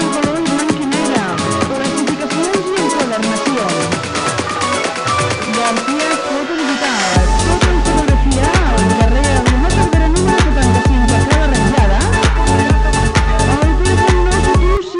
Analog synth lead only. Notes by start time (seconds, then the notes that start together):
0.01 C#6
0.24 E6
0.47 E6
0.70 C#6
0.93 B5
1.16 E6
1.39 C#6
1.62 C#6
1.85 C#6
2.08 E6
2.31 E6
2.54 C#6
2.77 B5
3.01 E6
3.24 C#6
3.47 D6
3.70 D6
3.93 E6
4.16 E6
4.39 D6
4.62 C#6
4.85 E6
5.08 D6
5.31 D6
5.54 D6
5.78 E6
6.01 E6
7.16 A5
7.39 A5
7.62 A5
7.85 A5
8.08 A5
8.43 A5
8.66 A5
8.89 A5
9.01 A5
9.24 A5
9.47 A5
9.70 A5
9.93 A5
10.28 A5
10.51 A5
10.74 A5
10.85 A5
11.08 A5
11.31 A5
11.55 A5
11.78 A5
12.12 A5
12.35 A5
12.58 A5
12.70 A5
12.93 A5
13.16 A5
13.39 A5
13.62 A5
13.85 A5
13.97 A5
14.08 A5
14.31 A5
14.43 A5
14.54 C#6